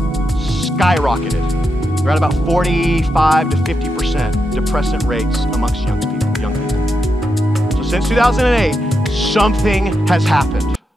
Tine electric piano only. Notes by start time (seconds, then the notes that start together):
Already playing: C#3 F#3 A3 E4
2.29 C#3 E3 F#3 A3
4.99 D#3 G#3 B3
5.03 F#4
7.69 D#3 G#3 B3
7.73 F#4
9.04 D#3 G#3 B3
9.08 F#4
10.38 E3 A3 B3 F#4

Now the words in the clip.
skyrocketed. They're at about 45 to 50 percent depressant rates amongst young people. Young people. So since 2008, something has happened.